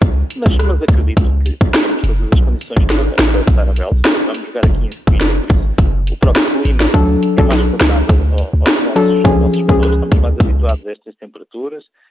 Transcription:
0.02 0.24 C#2 loud
0.02 kick loud
0.02 closed hi-hat medium
0.30 closed hi-hat medium
0.46 0.79 C#2 medium
0.46 kick medium
0.59 cross-stick medium
0.59 closed hi-hat medium
0.88 1.11 D2 medium
0.88 kick medium
0.88 closed hi-hat medium
1.17 1.51 C#2 loud
1.17 kick medium
1.17 closed hi-hat medium
1.46 closed hi-hat soft
1.61 1.71 C#2 medium
1.61 kick loud
1.74 cross-stick medium
1.74 snare loud
1.74 closed hi-hat medium
2.04 2.26 F#1 medium
2.04 closed hi-hat medium
2.32 2.55 B1 loud
2.32 kick loud
2.32 closed hi-hat medium
2.61 closed hi-hat medium
2.77 3.09 G#1 medium
2.77 kick medium
2.90 cross-stick medium
2.90 snare medium
2.90 closed hi-hat medium
3.18 3.41 A1 medium
3.18 cross-stick medium
3.18 snare loud
3.18 closed hi-hat medium
3.47 3.82 B1 loud
3.47 kick loud
3.47 closed hi-hat medium
3.76 closed hi-hat medium
3.92 4.02 B1 loud
4.04 cross-stick medium
4.04 snare loud
4.04 closed hi-hat medium
4.34 closed hi-hat medium
4.63 4.85 F#1 loud
4.63 kick loud
4.63 closed hi-hat medium
4.92 closed hi-hat medium
5.07 5.40 F#1 medium
5.07 kick medium
5.21 snare medium
5.21 closed hi-hat medium
5.50 5.72 G#1 medium
5.50 kick medium
5.50 closed hi-hat medium
5.78 6.13 F#1 loud
5.78 kick loud
5.78 closed hi-hat medium
6.07 closed hi-hat soft
6.23 6.33 F#1 medium
6.23 kick loud
6.35 cross-stick medium
6.35 snare loud
6.35 closed hi-hat medium
6.65 6.87 A1 medium
6.65 closed hi-hat medium
6.80 snare medium
6.94 7.16 D2 loud
6.94 7.34 F#3 medium
6.94 7.34 D4 medium
6.94 7.35 A4 loud
6.94 kick loud
6.94 closed hi-hat medium
7.23 closed hi-hat medium
7.38 7.71 B1 medium
7.38 7.50 F#3 medium
7.38 7.50 D4 medium
7.38 7.51 A4 medium
7.38 kick medium
7.52 cross-stick medium
7.52 snare medium
7.52 closed hi-hat medium
7.80 8.03 C#2 medium
7.80 cross-stick medium
7.80 snare loud
7.80 closed hi-hat medium
8.09 8.43 D2 loud
8.09 kick loud
8.09 closed hi-hat medium
8.38 closed hi-hat soft
8.53 8.64 D2 medium
8.66 cross-stick medium
8.66 snare loud
8.66 closed hi-hat medium
8.95 9.10 F#3 medium
8.95 9.10 D4 medium
8.95 9.10 A4 medium
8.95 closed hi-hat medium
9.24 9.47 C#2 loud
9.24 9.65 F3 medium
9.24 9.65 C#4 medium
9.24 9.65 G#4 loud
9.24 kick loud
9.24 closed hi-hat medium
9.54 closed hi-hat medium
9.69 10.02 C#2 medium
9.69 9.81 F3 medium
9.69 9.81 C#4 medium
9.69 9.81 G#4 medium
9.69 kick medium
9.83 cross-stick medium
9.83 closed hi-hat medium
10.12 10.34 D2 medium
10.12 kick loud
10.12 closed hi-hat medium
10.40 10.74 C#2 loud
10.40 kick medium
10.40 closed hi-hat medium
10.69 closed hi-hat soft

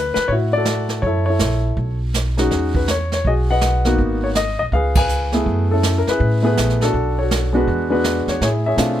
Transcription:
0.00 0.12 D2 medium
0.00 0.13 B4 medium
0.14 0.29 B4 medium
0.14 muted upright bass stroke soft
0.14 snare soft
0.28 1.00 A2 medium
0.28 0.33 C#5 medium
0.28 brush sweep soft
0.28 kick soft
0.32 1.01 E4 medium
0.32 0.56 F#4 medium
0.53 1.05 D5 medium
0.57 1.02 F#4 medium
0.57 1.02 A4 medium
0.65 snare medium
0.65 hi-hat pedal soft
0.89 snare soft
1.02 1.38 F#2 medium
1.02 1.24 C#5 medium
1.02 brush sweep medium
1.02 kick soft
1.06 1.28 E4 medium
1.06 1.29 A4 medium
1.26 1.75 E4 medium
1.26 1.96 C#5 medium
1.30 1.98 A4 medium
1.39 1.74 A#1 medium
1.39 snare medium
1.39 hi-hat pedal medium
1.77 2.47 B1 medium
1.77 brush sweep soft
1.77 kick soft
2.14 snare soft
2.14 hi-hat pedal medium
2.37 2.85 G#3 medium
2.37 2.85 C#4 soft
2.37 2.86 D#4 medium
2.37 2.86 F#4 medium
2.37 snare soft
2.51 3.21 E2 medium
2.51 brush sweep medium
2.51 kick soft
2.51 snare soft
2.75 2.88 B4 medium
2.75 kick soft
2.88 3.12 C#5 medium
2.88 snare medium
2.88 hi-hat pedal soft
3.12 3.26 C#5 medium
3.12 snare soft
3.24 3.95 B1 medium
3.24 3.86 F#4 medium
3.24 3.96 G#4 medium
3.24 3.32 D#5 medium
3.24 brush sweep soft
3.24 kick soft
3.51 3.97 B4 medium
3.51 3.97 D#5 medium
3.51 3.96 F#5 medium
3.61 snare medium
3.61 hi-hat pedal medium
3.85 4.33 A#3 medium
3.85 4.33 B3 medium
3.85 4.33 D#4 medium
3.85 4.34 F#4 medium
3.85 snare soft
3.98 4.55 G#1 medium
3.98 brush sweep medium
3.98 kick soft
4.24 4.29 C#5 medium
4.35 4.58 D#5 medium
4.35 snare medium
4.35 hi-hat pedal medium
4.59 4.71 B1 medium
4.59 4.64 D#5 medium
4.72 5.42 C#2 medium
4.72 5.33 G#4 medium
4.72 4.97 B4 medium
4.72 4.95 F5 medium
4.72 brush sweep soft
4.72 kick soft
4.95 5.44 B4 medium
4.95 5.44 F5 medium
4.95 5.43 G#5 medium
4.95 kick medium
4.95 ride medium
5.09 hi-hat pedal soft
5.32 5.81 A3 medium
5.32 5.81 B3 medium
5.32 5.72 E4 medium
5.32 5.81 G#4 medium
5.32 snare soft
5.46 6.03 F#2 medium
5.46 brush sweep soft
5.46 kick soft
5.71 6.41 C#4 soft
5.71 6.09 E4 soft
5.71 5.99 A4 medium
5.83 snare medium
5.83 hi-hat pedal medium
5.98 6.07 A#4 medium
6.07 6.42 E4 medium
6.07 6.43 G#4 medium
6.07 6.42 B4 medium
6.07 muted upright bass stroke soft
6.07 snare soft
6.20 6.54 A2 medium
6.20 brush sweep soft
6.20 kick soft
6.43 6.91 A3 medium
6.43 6.91 B3 medium
6.43 6.47 E4 medium
6.43 6.46 G#4 medium
6.43 6.79 B4 medium
6.48 6.93 E4 medium
6.48 6.92 G#4 medium
6.57 6.91 A#1 medium
6.57 snare medium
6.57 hi-hat pedal medium
6.70 snare soft
6.81 7.52 D4 medium
6.81 7.20 F#4 medium
6.81 7.19 A4 medium
6.81 snare soft
6.94 7.64 B1 medium
6.94 brush sweep soft
6.94 kick soft
7.19 7.53 F#4 soft
7.19 7.66 A4 soft
7.19 7.52 C#5 medium
7.31 snare medium
7.31 hi-hat pedal medium
7.53 7.88 G#3 medium
7.53 7.88 B3 medium
7.53 7.57 D4 medium
7.53 7.89 F#4 medium
7.53 7.90 B4 medium
7.58 7.89 D4 soft
7.58 7.93 G#4 soft
7.68 8.24 E2 medium
7.68 brush sweep soft
7.68 kick soft
7.90 8.38 G#3 medium
7.90 8.38 B3 medium
7.90 7.93 D4 medium
7.90 8.38 F#4 medium
7.90 8.26 B4 medium
7.94 8.39 D4 soft
7.94 8.39 G#4 soft
8.04 snare medium
8.04 hi-hat pedal medium
8.27 8.40 E2 medium
8.27 8.41 C#5 medium
8.27 snare soft
8.41 8.77 A2 medium
8.41 9.00 E4 medium
8.41 8.67 G#4 medium
8.41 8.48 C#5 medium
8.41 brush sweep medium
8.41 kick soft
8.41 snare soft
8.66 9.00 G#4 medium
8.66 9.00 C#5 medium
8.66 9.00 E5 medium
8.76 9.00 B2 medium
8.76 8.98 A3 medium
8.76 8.99 C4 soft
8.76 8.99 D4 medium
8.76 8.99 F4 medium
8.76 kick soft
8.76 snare medium
8.76 hi-hat pedal medium

